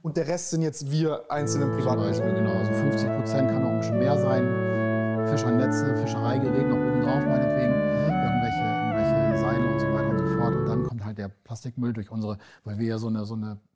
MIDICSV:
0, 0, Header, 1, 5, 480
1, 0, Start_track
1, 0, Key_signature, 3, "major"
1, 0, Tempo, 865801
1, 746, Time_signature, 3, 2, 24, 8
1, 1710, Tempo, 843882
1, 3150, Tempo, 827586
1, 5070, Tempo, 800000
1, 6246, End_track
2, 0, Start_track
2, 0, Title_t, "Clarinet"
2, 0, Program_c, 0, 71
2, 747, Note_on_c, 0, 69, 46
2, 1106, Note_on_c, 0, 71, 42
2, 1115, Note_off_c, 0, 69, 0
2, 1219, Note_on_c, 0, 73, 49
2, 1227, Note_off_c, 0, 71, 0
2, 1705, Note_on_c, 0, 76, 53
2, 1713, Note_off_c, 0, 73, 0
2, 2187, Note_on_c, 0, 74, 46
2, 2196, Note_off_c, 0, 76, 0
2, 2424, Note_on_c, 0, 73, 52
2, 2433, Note_off_c, 0, 74, 0
2, 2894, Note_off_c, 0, 73, 0
2, 2897, Note_on_c, 0, 69, 41
2, 3379, Note_off_c, 0, 69, 0
2, 3629, Note_on_c, 0, 71, 50
2, 3964, Note_off_c, 0, 71, 0
2, 3987, Note_on_c, 0, 73, 46
2, 4105, Note_on_c, 0, 74, 55
2, 4114, Note_off_c, 0, 73, 0
2, 4588, Note_on_c, 0, 78, 65
2, 4597, Note_off_c, 0, 74, 0
2, 5065, Note_on_c, 0, 76, 52
2, 5074, Note_off_c, 0, 78, 0
2, 5303, Note_on_c, 0, 73, 63
2, 5312, Note_off_c, 0, 76, 0
2, 5782, Note_on_c, 0, 69, 51
2, 5791, Note_off_c, 0, 73, 0
2, 6246, Note_off_c, 0, 69, 0
2, 6246, End_track
3, 0, Start_track
3, 0, Title_t, "Clarinet"
3, 0, Program_c, 1, 71
3, 748, Note_on_c, 1, 64, 43
3, 1204, Note_off_c, 1, 64, 0
3, 1223, Note_on_c, 1, 66, 37
3, 1470, Note_on_c, 1, 64, 42
3, 1479, Note_off_c, 1, 66, 0
3, 2187, Note_off_c, 1, 64, 0
3, 2190, Note_on_c, 1, 66, 45
3, 2655, Note_on_c, 1, 64, 39
3, 2663, Note_off_c, 1, 66, 0
3, 3148, Note_on_c, 1, 62, 39
3, 3157, Note_off_c, 1, 64, 0
3, 3395, Note_on_c, 1, 61, 37
3, 3403, Note_off_c, 1, 62, 0
3, 3627, Note_on_c, 1, 62, 49
3, 3636, Note_off_c, 1, 61, 0
3, 4439, Note_off_c, 1, 62, 0
3, 4589, Note_on_c, 1, 59, 36
3, 4836, Note_on_c, 1, 62, 43
3, 4844, Note_off_c, 1, 59, 0
3, 5075, Note_on_c, 1, 64, 56
3, 5084, Note_off_c, 1, 62, 0
3, 6031, Note_on_c, 1, 66, 47
3, 6040, Note_off_c, 1, 64, 0
3, 6246, Note_off_c, 1, 66, 0
3, 6246, End_track
4, 0, Start_track
4, 0, Title_t, "Clarinet"
4, 0, Program_c, 2, 71
4, 747, Note_on_c, 2, 52, 32
4, 1203, Note_off_c, 2, 52, 0
4, 1228, Note_on_c, 2, 54, 36
4, 1464, Note_on_c, 2, 56, 36
4, 1472, Note_off_c, 2, 54, 0
4, 1711, Note_on_c, 2, 57, 39
4, 1720, Note_off_c, 2, 56, 0
4, 1953, Note_on_c, 2, 52, 35
4, 1962, Note_off_c, 2, 57, 0
4, 2181, Note_off_c, 2, 52, 0
4, 2184, Note_on_c, 2, 54, 34
4, 2660, Note_on_c, 2, 57, 33
4, 2669, Note_off_c, 2, 54, 0
4, 3141, Note_off_c, 2, 57, 0
4, 3145, Note_on_c, 2, 62, 40
4, 3379, Note_off_c, 2, 62, 0
4, 3382, Note_on_c, 2, 61, 37
4, 3625, Note_on_c, 2, 59, 37
4, 3634, Note_off_c, 2, 61, 0
4, 4105, Note_on_c, 2, 57, 40
4, 4114, Note_off_c, 2, 59, 0
4, 4346, Note_on_c, 2, 56, 40
4, 4355, Note_off_c, 2, 57, 0
4, 4584, Note_off_c, 2, 56, 0
4, 4587, Note_on_c, 2, 54, 43
4, 4756, Note_off_c, 2, 54, 0
4, 4827, Note_on_c, 2, 52, 39
4, 5064, Note_on_c, 2, 57, 38
4, 5073, Note_off_c, 2, 52, 0
4, 5392, Note_off_c, 2, 57, 0
4, 5549, Note_on_c, 2, 56, 42
4, 5787, Note_on_c, 2, 54, 45
4, 5796, Note_off_c, 2, 56, 0
4, 6028, Note_on_c, 2, 52, 41
4, 6037, Note_off_c, 2, 54, 0
4, 6246, Note_off_c, 2, 52, 0
4, 6246, End_track
5, 0, Start_track
5, 0, Title_t, "Baritone saxophone"
5, 0, Program_c, 3, 67
5, 742, Note_on_c, 3, 45, 36
5, 2164, Note_off_c, 3, 45, 0
5, 2186, Note_on_c, 3, 45, 37
5, 3625, Note_on_c, 3, 38, 38
5, 3634, Note_off_c, 3, 45, 0
5, 4914, Note_off_c, 3, 38, 0
5, 5068, Note_on_c, 3, 37, 46
5, 6246, Note_off_c, 3, 37, 0
5, 6246, End_track
0, 0, End_of_file